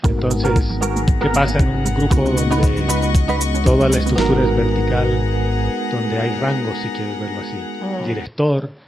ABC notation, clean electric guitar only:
X:1
M:4/4
L:1/16
Q:"Swing 16ths" 1/4=116
K:G#m
V:1 name="Clean electric guitar"
z3 [B,FA] z2 [B,FA]2 z [B,FA] z6 | z3 [DFB] z2 [DFB]2 z [DFB] z6 | [B,FA]16- | [B,FA]16 |]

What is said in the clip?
Entonces, ¿Qué pasa en un grupo donde toda la estructura es vertical, donde hay rangos, si quieres verlo así? Mm. Director,